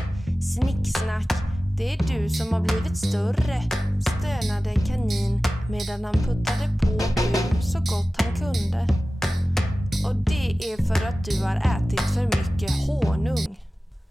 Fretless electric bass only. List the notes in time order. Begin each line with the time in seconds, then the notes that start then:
Already playing: G1
0.27 F1
0.62 G1
0.96 F1
1.30 F1
1.64 G1
1.99 D#2
2.51 F2
3.03 G2
3.38 A#1
3.72 G1
4.07 G1
4.41 G1
4.76 G#1
5.27 A#1
5.79 G#1
6.14 A#1
6.48 G#1
6.82 G#1
7.16 A#1
7.51 F1
8.20 F2
8.54 F1
9.23 F1
9.58 G1
9.92 G1
10.27 F1
10.79 F1
11.30 G#1
11.65 A#1
11.99 G1
12.33 F1
12.68 C#2
13.02 D#2